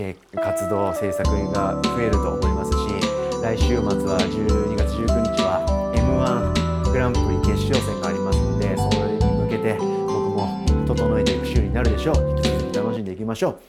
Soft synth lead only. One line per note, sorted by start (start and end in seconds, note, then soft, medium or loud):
0.37 0.97 E5 loud
0.96 2.13 D5 loud
2.14 2.45 B4 medium
2.43 3.03 A4 medium
3.02 3.33 C5 medium
3.31 4.21 B4 medium
4.20 4.50 A4 medium
4.49 4.80 B4 medium
4.79 5.10 D5 medium
5.08 5.70 E5 loud
5.68 6.88 D5 medium
6.86 7.15 B4 medium
7.15 7.75 A4 medium
7.74 8.03 C5 medium
8.03 8.93 B4 medium
8.92 9.23 A4 medium
9.22 9.50 B4 medium
9.51 9.83 A4 medium
9.81 10.39 G4 medium
10.69 10.82 A4 medium
10.97 11.52 B4 loud
11.86 12.17 D5 medium
12.16 12.76 C5 loud
12.75 12.97 B4 medium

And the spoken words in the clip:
活動、制作が増えると思いますし、来週末は12月19日は M1 グランプリ決勝戦がありますんで、それに向けて僕も整えていく週になるでしょう。引き続き楽しんでいきましょう。